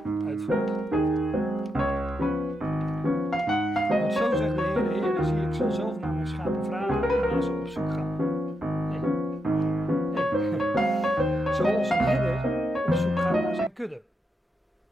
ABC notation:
X:1
M:4/4
L:1/16
Q:"Swing" 1/4=140
K:Abmix
V:1 name="Grand piano"
z4 B4 A6 z2 | d4 _c6 z4 f2 | g2 f2 e2 d2 c2 d2 B2 G2 | F8 z6 z =G |
A B _c B6 z6 z | z12 z2 d2 | c2 d2 f2 d2 c2 d2 e2 f2 | e6 d2 c2 d2 e2 _f2 |]
V:2 name="Grand piano" clef=bass
A,,4 [G,A,C]2 z2 [E,,E,]4 [G,A,C]2 z2 | D,,4 [F,_CD]2 z2 A,,,4 [F,CD]2 z2 | A,,4 [G,A,C]2 z2 E,,4 [G,A,C]2 z2 | [E,,E,]4 [G,A,C]2 z2 E,,4 [G,A,C]2 z2 |
D,,4 [F,_CD]2 z2 A,,,4 [F,CD]2 z2 | A,,,4 [F,_CD]2 z2 [A,,,A,,]4 [F,CD]2 z2 | A,,4 [G,A,C]2 z2 E,,4 [G,A,C]2 z2 | C,,4 [B,CE]2 z2 F,,4 [G,=A,EF]2 z2 |]